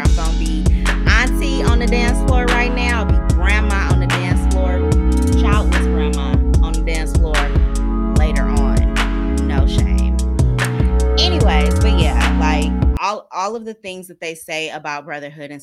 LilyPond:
<<
  \new Staff \with { instrumentName = "Ambient pad" } { \time 4/4 \key fis \dorian \tempo 4 = 148 << { <a e' gis'>1~ | <a e' gis'>1 | <b dis' a'>1~ | <b dis' a'>1 |
<a e' gis'>1~ | <a e' gis'>1 | <b dis' a'>1~ | <b dis' a'>1 | } \\ { <fis cis'>1~ | <fis cis'>1~ | <fis cis'>1~ | <fis cis'>1~ |
<fis cis'>1~ | <fis cis'>1 | <fis cis'>1~ | <fis cis'>1 | } >> }
  \new Staff \with { instrumentName = "808-style bass" } { \clef bass \time 4/4 \key fis \dorian fis,,4. fis,,4 fis,,4. | fis,,4 fis,,8 fis,,4~ fis,,16 cis,8. fis,,8 | b,,4. b,4 b,,4 dis,8 | b,,8. fis,16 b,,8 b,,2 b,,8 |
fis,,4. fis,,4 fis,,4. | fis,,4 fis,,8 fis,,4~ fis,,16 cis,8. fis,,8 | b,,4. b,4 b,,4 dis,8 | b,,8. fis,16 b,,8 b,,2 b,,8 | }
  \new DrumStaff \with { instrumentName = "Drums" } \drummode { \time 4/4 <cymc hh bd>8 hh8 hh8 <hh bd>8 <hc hh>8 bd8 hh4 | <hh bd>8 hh8 hh8 <hh bd>8 <hc hh>4 hh8 bd8 | <hh bd>8 hh8 hh8 <hh bd>8 <hc hh>8 bd8 hh4 | <hh bd>8 hh32 hh32 hh32 hh32 hh8 <hho bd>8 <hc hh>4 hh8 bd8 |
<hh bd>8 hh8 hh8 <hh bd>8 <hc hh>8 bd8 hh4 | <hh bd>8 hh8 hh8 <hh bd>8 <hc hh>4 hh8 bd8 | <hh bd>8 hh8 hh8 <hh bd>8 <hc hh>8 bd8 hh4 | <hh bd>8 hh32 hh32 hh32 hh32 hh8 <hho bd>8 <hc hh>4 hh8 bd8 | }
>>